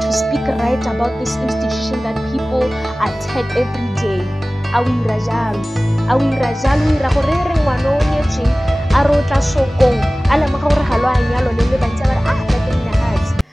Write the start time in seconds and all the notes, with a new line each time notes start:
Already playing: D2 D3 A3 D4 E4 A4 E5
0.13 A4
0.35 D2 E4 G5
0.58 A2 D4 A4
0.81 E4 A4 F#5
1.04 E4
1.25 D2 D3 D4 A4 E5
1.48 E4 A4
1.71 A3 E4 A4
1.93 D4 A4
2.16 D2 A4
2.38 A2 E4 A4
2.61 D4 E4 D5
2.71 F#5
2.85 A4
3.06 G1 G2 G4 B4 E5
3.28 B3 G4 F#5
3.50 G3 D4 G5
3.74 G4 B4
3.95 G1 G4 D5
4.18 D3 D4
4.42 B3 B4
4.64 G4 C#5
4.85 A1 A2 C#4 A4
5.09 C#4 B4
5.30 E3 E4 A4
5.53 C#4 F#4
5.64 A4
5.75 A1 B4
5.98 A2 E4 A4
6.20 C#4 E5
6.32 G5
6.43 B4
6.64 A1 A2 E3 G3 C#4 E4 C#5 A5, kick, floor tom, crash
6.87 G3 C#4 E4 A4, floor tom
7.09 A1 E3 G3 C#4 E4 G4 B5, kick, snare, floor tom
7.22 C#6
7.32 C#4 E4 C#5, floor tom
7.36 G3
7.54 A1 A2 E3 G3 C#4 E4 A4 A5, kick, floor tom
7.77 G3 C#4 E4 G4, floor tom
8.00 D2 E3 G3 C#4 E4 C#5 G5, kick, snare, floor tom
8.12 F#5
8.22 G3 C#4 E4 A4 E5, floor tom
8.45 G1 G2 D3 E3 G3 B3 E4 G4, kick, floor tom
8.68 E3 G3 B3 E4 E5, floor tom
8.90 G1 E3 G3 B3 E4 B4, kick, snare, floor tom
9.12 E3 G3 B3 E4 G4, floor tom
9.34 G1 G2 D3 E3 G3 B3 E4 E5, kick, floor tom
9.57 E3 G3 B3 E4 B4, floor tom
9.79 C#2 E3 G3 B3 E4 G4 E5, kick, snare, floor tom
9.92 G5
10.02 E3 G3 B3 E4 E5, floor tom
10.24 D2 D3 F#3 A3 C#4 F#4 D5 A5, kick, floor tom
10.47 A3 C#4 F#4 C#5, floor tom
10.70 D2 F#3 A3 C#4 F#4 B5, kick, snare, floor tom
10.92 A3 C#4 F#4 D5 C#6, floor tom
11.14 D2 D3 F#3 A3 C#4 F#4 C#5 A5, kick, floor tom
11.35 A3 C#4 F#4, floor tom
11.59 D2 F#3 A3 C#4 F#4 D5, kick, snare, floor tom
11.81 C#4 F#4 C#5 D6, floor tom
11.86 A3
12.04 A1 A2 D3 A3 D4 E4 A4, kick, floor tom
12.26 A3 D4 E4 E5, floor tom
12.48 A1 D3 A3 D4 E4 D5, kick, snare, floor tom
12.70 A3 D4 E4 A4, floor tom
12.93 A1 A2 D3 A3 D4 E4 E5, kick, floor tom
13.15 F#2 A3 D4 E4 D5, floor tom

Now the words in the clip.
to speak right about this institution that people attack every day. A o ira jalo? A o ira jalo? O ira gore e re ngwana o nyetsweng a re o tla sokong. A lemoga gore ga lo a nyalo le le bantsi a ba re a tla ke nne hatshe